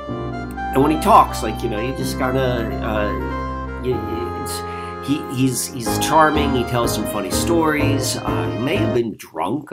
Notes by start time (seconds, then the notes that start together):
Already playing: D5
0.07 B1 B2 D3 G3 B3 F4
0.11 F4
0.32 F5
0.57 G5
0.81 E5 G5
0.87 D5
0.94 E5
1.05 A5
1.29 D5 G5
1.76 C5
1.98 C2 C3 E3 G3 C4 E4 G4
2.23 E5
2.71 F5
2.82 C#5
2.95 C5
3.19 A#4
3.30 C5
3.67 A#4
3.90 F2 F3 G#3 C4 F4 G#4
3.95 G#4
5.85 G#1 G#2 D#3 A#3 C4 G#4 G#5
6.10 G5
6.34 D#1 D#2 D#3 A#3 C4 G#4 F5
6.83 G#1 G#2 D#3 A#3 C4 G#4 D#5
7.31 D#1 D#2 D#3 A#3 C4 G#4 C5
7.78 A1 A2 D#3 A3 C4 D#4 F4 C5
8.03 D#5
8.26 A1 A2 D#3 A3 C4 D#4 F4
8.74 A1 A2 D#3 A3 C4 D#4 F4